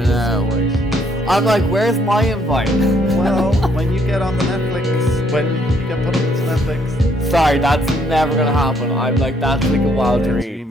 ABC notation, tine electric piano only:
X:1
M:4/4
L:1/16
Q:"Swing 16ths" 1/4=69
K:A#phr
V:1 name="Tine electric piano"
[A,,G,CA]4- [A,,G,CA] z [A,,G,Cc]4- [A,,G,Cc] [A,,G,Cc] [=A,,=G,=CB]4 | [B,,F,DGA]4- [B,,F,DGA] z [B,,F,DA]4- [B,,F,DA] [B,,F,D=A^A]4- [B,,F,D=A^A] | [A,,G,B,CA]4- [A,,G,B,CA] z [A,,G,CA]4- [A,,G,CA] [A,,G,CA] [=A,,=G,=CB]4 |]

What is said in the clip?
She was know. great. I'm like, where's my invite? Well, when you get on the Netflix, when you get put up to Netflix, Sorry, that's never gonna happen. I'm like, that's like a wild dream.